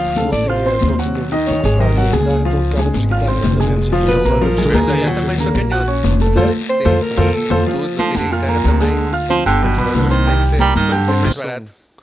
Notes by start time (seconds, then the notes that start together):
Already playing: D2 F3 F4 F5
0.00 high bongo, high conga
0.16 A3 A4 A5, high bongo, high conga, short guiro
0.32 A1 D5, high conga, short guiro
0.48 F4 C5 F5 F6, high bongo, high conga, long guiro
0.65 C4 C5 C6, high bongo, high conga
0.81 D#2, high bongo, low bongo, high conga, short guiro
0.98 F#3 F#4 F#5, high bongo, high conga, short guiro
1.15 high bongo, high conga, long guiro
1.31 D#3 D#4 D#5, high bongo, high conga
1.47 C#5, high bongo, high conga, short guiro
1.64 G#1 G#3 G#4 G#5, high bongo, high conga, short guiro
1.80 D#3 D#4 A#4 D#5, high bongo, high conga, low conga, long guiro
1.97 F#3 F#4 F#5, high conga, low conga
2.12 C#2 G#3 G#4 G#5, high bongo, low bongo, high conga, short guiro
2.30 high conga, short guiro
2.45 F3 F4 F5, high bongo, high conga, long guiro
2.61 high bongo, high conga
2.78 G#3 G#4 G#5, high bongo, high conga, short guiro
2.94 G#1, high conga, short guiro
3.11 F4 F5 F6, high bongo, high conga, long guiro
3.27 C4 C5 C6, high bongo, high conga
3.43 F1, high bongo, low bongo, high conga, short guiro
3.59 G#3 G#4 G#5, high bongo, high conga, short guiro
3.76 high bongo, high conga, long guiro
3.92 F3 F4 F5, high bongo
4.08 B4, high bongo, high conga, short guiro
4.25 A#1 A#3 A#4 A#5, high conga, short guiro
4.41 F3 F4 A#4 F5, high bongo, high conga, low conga, long guiro
4.57 G#3 G#4 G#5, high bongo, high conga, low conga
4.74 D#2 A#3 G#4 A#4 A#5, high bongo, low bongo, high conga, short guiro
4.89 short guiro
5.06 F#3 F#4 F#5, high bongo, high conga, long guiro
5.24 high bongo
5.38 A#3 A#4 A#5, high bongo, high conga, short guiro
5.55 A#1, high conga, short guiro
5.71 F#4 F#5 F#6, high bongo, high conga, long guiro
5.87 C#4 C#5 C#6, high bongo, high conga
6.04 F1, high bongo, low bongo, high conga, short guiro
6.20 A3 A4 A5, high bongo, high conga, short guiro
6.36 F2 F4 A4 C5, low bongo, high conga, long guiro
6.69 C5
6.85 F2 F4 A4 C5, low bongo, high conga, long guiro
7.02 A#4
7.17 F2 F4 A4 C5, low bongo, high conga, long guiro
7.35 A4
7.50 F2 F4 A4 C5, low bongo, high conga, long guiro
7.66 F3 F4 F5, high bongo, high conga, long guiro
7.83 high bongo, high conga
7.99 F3 A3 A4 A5, high bongo, high conga, short guiro
8.15 F2 D3, high conga, short guiro
8.31 A#2 F4 F5 F6, high bongo, high conga, long guiro
8.48 A#3 A#4 A#5, high bongo, high conga
8.64 D2 C3, high bongo, low bongo, high conga, short guiro
8.81 D3 G#3 G#4 G#5, high bongo, high conga, short guiro
8.97 high bongo, high conga, long guiro
9.12 F4 F5 F6, high bongo, high conga
9.29 F3 C4 C5 C6, high bongo, high conga, short guiro
9.45 G1 D3 G3 G4 G5, high conga, short guiro
9.62 B2, high bongo, high conga, low conga, long guiro
9.78 B1 B3 B4 B5, high conga, low conga
9.94 C2 D3, high bongo, low bongo, high conga, short guiro
10.10 D#3 C4 C5 C6, high conga, short guiro
10.26 G3 G4 G5, high bongo, high conga, long guiro
10.43 high bongo, high conga
10.59 G3 A#3 A#4 A#5, high bongo, high conga, short guiro
10.76 G2 D#3, high conga, short guiro
10.91 D3 G4 G5 G6, high bongo, high conga, long guiro
11.08 C4 C5 C6, high bongo, high conga
11.24 A#1 D#3, high bongo, low bongo, high conga, short guiro